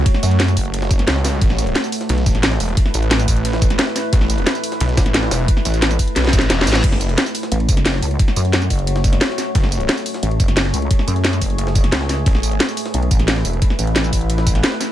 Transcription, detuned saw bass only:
X:1
M:4/4
L:1/8
Q:1/4=177
K:A
V:1 name="Detuned saw bass" clef=bass
z F,,2 F,,,3 C,,2 | A,,,2 z2 B,,, A,,,2 E,,, | z A,,,2 A,,,3 z2 | A,,,2 z2 B,,, A,,,2 E,,, |
z A,,,2 z B,,, A,,, E,,, A,,, | F,,,2 z6 | z8 | F,,,2 z6 |
z8 | A,,,2 z6 | z8 |]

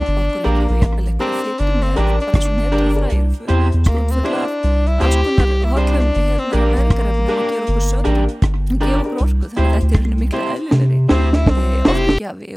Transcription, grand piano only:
X:1
M:4/4
L:1/16
Q:"Swing 16ths" 1/4=79
K:Gdor
V:1 name="Grand piano"
z2 [DGB] z3 [DGB] z3 [DGB] z3 [DGB] [DGB] | z2 [EGc] z3 [EGc] z3 [EGc] z3 [EGc] z | z2 [DGB] z3 [DGB] z3 [DGB] z3 [DGB] [DGB] | z2 [EGc] z3 [EGc] z3 [EGc] z3 [EGc] z |]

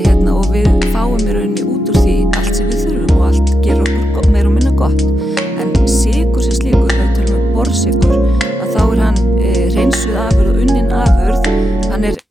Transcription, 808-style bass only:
X:1
M:4/4
L:1/16
Q:"Swing 16ths" 1/4=79
K:Ebdor
V:1 name="808-style bass" clef=bass
E,,,2 B,,, E,,,4 z3 E,,,6 | D,,6 D,,4- D,, z3 B,,,2- | B,,,3 B,,,4- B,,, F,, B,,, B,,,2 z2 B,,,2- | B,,,6 G,,,4 =E,,,6 |]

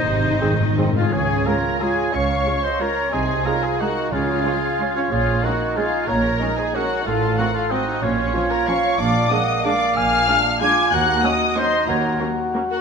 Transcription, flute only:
X:1
M:3/4
L:1/8
Q:1/4=182
K:Db
V:1 name="Flute"
e4- e A | d2 d2 d2 | f3 e d2 | c2 d c B2 |
A4- A F | A2 B2 A2 | d3 c B2 | =A2 B A G2 |
F3 d f2 | f2 g2 f2 | a3 z =d'2 | b2 g2 e2 |
d2 z3 B |]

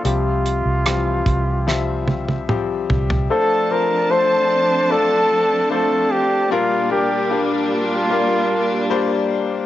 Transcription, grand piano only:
X:1
M:4/4
L:1/8
Q:1/4=75
K:F
V:1 name="Grand piano"
[F,G,CG]2 [E,F,G,CG]2 [F,G,Ce]2 [F,G,CG]2 | [A,CDFc] [F,CDFc] [A,CDFc]2 [A,CDFd]2 [A,CDFc]2 | [G,B,DFB] [G,B,DFB] [G,B,DFG]2 [G,B,DFB]2 [G,B,DFc]2 |]
V:2 name="Grand piano" clef=bass
C,3 z4 z | z8 | B,,3 z4 z |]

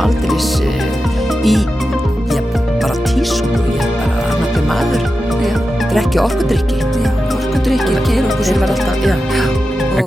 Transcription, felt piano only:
X:1
M:4/4
L:1/16
Q:1/4=120
K:Bbmix
V:1 name="Felt piano"
B, z E B, G B, B z B, c E E E z C C | A B, B z B, d B, F B, z F B, A B, B z | B, d B, F B, z F B, A B, B z B, d B, F | C z G C A C c z C e C G C z G C |
A C c z C e C G C z G C A C c z |]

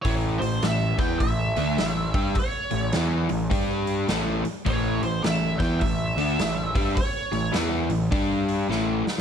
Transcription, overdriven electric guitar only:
X:1
M:4/4
L:1/8
Q:"Swing" 1/4=104
K:A
V:1 name="Overdriven electric guitar" clef=bass
[A,,E,A,] [A,,E,] [A,,E,] [E,B,E] [A,,E,] [D,A,D] [A,,E,] [=G,D=G] | z [A,,E,] [E,B,E] [A,,E,] [=G,D=G]2 [A,,E,A,] z | [A,,E,A,] [A,,E,] [A,,E,] [E,B,E] [A,,E,] [D,A,D] [A,,E,] [=G,D=G] | z [A,,E,] [E,B,E] [A,,E,] [=G,D=G]2 [A,,E,A,] z |]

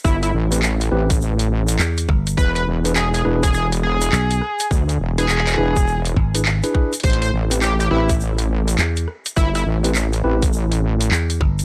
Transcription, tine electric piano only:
X:1
M:4/4
L:1/16
Q:"Swing 16ths" 1/4=103
K:Am
V:1 name="Tine electric piano"
z3 [CEGB] z2 [CEGB] z8 z | z3 [DE^GB] z2 [DEGB] z8 z | z3 [DE^GB] z2 [DEGB] z4 [DEGB] z [DEGB] [DEGB] z | z3 [CEGB] z2 [CEGB] z8 z |
z3 [CEGB] z2 [CEGB] z8 z |]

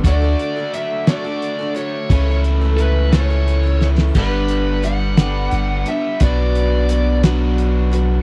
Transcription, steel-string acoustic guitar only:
X:1
M:6/8
L:1/16
Q:3/8=58
K:Glyd
V:1 name="Steel-string acoustic guitar"
[D,F,A,DA] [A,DA]2 [A,DA] [F,A,DA]2 [D,F,A,DA] [A,DA]2 [A,DA] [F,A,DA]2 | [C,E,A,CA] [A,CA]2 [A,CA] [E,A,CA]2 [C,E,A,CA] [A,CA]2 [A,CA] [E,A,CA]2 | [G,,D,G,B,DG]4 [G,B,DG]2 [G,,D,G,B,DG]4 [G,B,DG]2 | [B,,F,B,DF]4 [F,B,DF]2 [B,,F,B,DF]4 [B,DF]2 |]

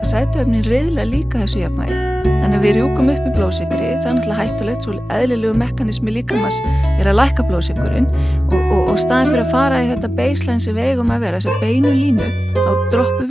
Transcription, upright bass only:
X:1
M:12/8
L:1/8
Q:3/8=54
K:A
V:1 name="Upright bass" clef=bass
A,,,3 B,,,3 C,,3 E,,3 | A,,,3 B,,,3 C,,3 D,,3 | E,,3 F,,3 G,,3 F,,3 |]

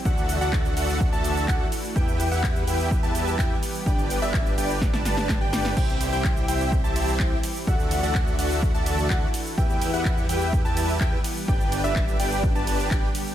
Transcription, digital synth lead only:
X:1
M:4/4
L:1/16
Q:1/4=126
K:G
V:1 name="Digital synth lead"
f3 f3 f3 a3 f2 z2 | g3 f3 g3 a3 g2 z2 | g3 e3 g3 a a3 g3 | g3 g3 g3 a3 g2 z2 |
f3 f3 f3 a3 f2 z2 | g3 f3 g3 a3 g2 z2 | g3 e3 g3 a3 g2 z2 |]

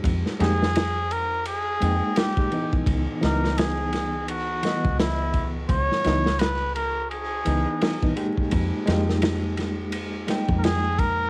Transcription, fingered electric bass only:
X:1
M:4/4
L:1/16
Q:"Swing 16ths" 1/4=85
K:C#dor
V:1 name="Fingered electric bass" clef=bass
=F,, z F,,8 F,, z4 z | C,, z C,,8 z C,,4- C,, | C,, z C,,8 C,, z4 z | =F,, z F,,8 z F,,4- F,, |]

